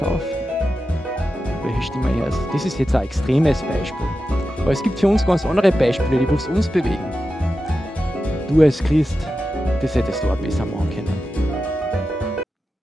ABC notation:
X:1
M:4/4
L:1/8
Q:"Swing" 1/4=212
K:E
V:1 name="Upright piano"
[Beg] [Beg] [Beg] [Beg] [Bdf] [Bdf] [Bdf] [Bdf] | [e=g^g] [eg] [eg] [gb] [gb] [gb] [ec'] [ec'] | [ec'] [gb] z6 | [e=g^g] [eg] [eg] [gb] [gb] [gb] [ec'] [ec'] |
[ec'] b z2 [ef=g] [eg] [eg] [ce] | [ce] [ce] [=GB] [GB] [GB] A2 z | [=g^g] e f g e f [=g^g] e | f e4 z3 |
z [=d=f^f] [df] [df] [ce] [ce] [ce] [B^d] | z8 | z [d=f^f] [df] [df] [B=d] [Bd] [Bd] B |]
V:2 name="Upright piano" clef=bass
z8 | z [F,G,C]6- [F,G,C] | [F,G,C]3 z4 z | z [F,G,C] z4 [F,G,C] z |
[F,G,C]3 z4 z | [F,B,C]8 | [F,B,C]8 | z [F,G,C]3 z4 |
z3 [F,G,C] z4 | z [D,G,C]6- [D,G,C] | [D,G,C] z6 z |]
V:3 name="Clean electric guitar"
B c2 e d3 z | z8 | z8 | z8 |
z8 | z8 | z8 | z8 |
z8 | z8 | z8 |]
V:4 name="Steel-string acoustic guitar"
[C,E,B,EGB] [B,EGB] [C,E,B,EGB] [B,EGB] [B,DFG] [DFG] [B,DFG] [DFG] | [C,E,B,CGc] [B,CGc] [C,E,B,CGc] [B,CGc] [B,CGc] [B,CGc] [C,E,B,CGc] [B,CGc] | [C,E,B,CGc] [B,CGc] [C,E,B,CGc] [B,CGc] [B,CGc] [B,CGc] [C,E,B,CGc] [B,CGc] | [C,E,B,CGc] [B,CGc] [C,E,B,CGc] [B,CGc] [B,CGc] [B,CGc] [C,E,B,CGc] [B,CGc] |
[C,E,B,CGc] [B,CGc] [C,E,B,CGc] [B,CGc] [B,CGc] [B,CGc] [C,E,B,CGc] [B,CGc] | [F,A,EAc] [EAc] [F,A,EAc] [EAc] [F,EAc] [EAc] [F,A,EAc] [EAc] | [F,A,EAc] [EAc] [F,A,EAc] [EAc] [F,EAc] [EAc] [F,A,EAc] [EAc] | [C,E,B,CGc] [B,CGc] [C,E,B,CGc] [B,CGc] [B,CGc] [B,CGc] [C,E,B,CGc] [B,CGc] |
[C,E,B,CGc] [B,CGc] [C,E,B,CGc] [B,CGc] [B,CGc] [B,CGc] [C,E,B,CGc] [B,CGc] | [B,DFG] [DFG] [B,DFG] [DFG] [B,DFG] [DFG] [B,DFG] [DFG] | [B,DFG] [DFG] [B,DFG] [DFG] [B,DFG] [DFG] [B,DFG] [DFG] |]
V:5 name="Upright bass" clef=bass
E,,, z A,,, B,,, B,,, z D,, z | E,,, z G,,, z G,,, z B,,, z | E,,, z A,,, B,,, B,,, z C,, z | E,,, z G,,, z G,,, z B,,, z |
E,,, z A,,, B,,, B,,, z G,,, z | A,,, z C,, z C,, z E,, z | A,,, z C,, E,, E,, z D,, z | E,,, z G,,, z G,,, z B,,, z |
E,,, z A,,, B,,, B,,, z C,, z | B,,, z D,, z D,, z F,, z | B,,, z E,, F,, F,, z A,, z |]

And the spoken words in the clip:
auf, welche Stimme er ist. Das ist jetzt ein extremes Beispiel. Aber es gibt für uns ganz andere Beispiele, die uns bewegen. Du als Christ, das hättest du auch besser machen können.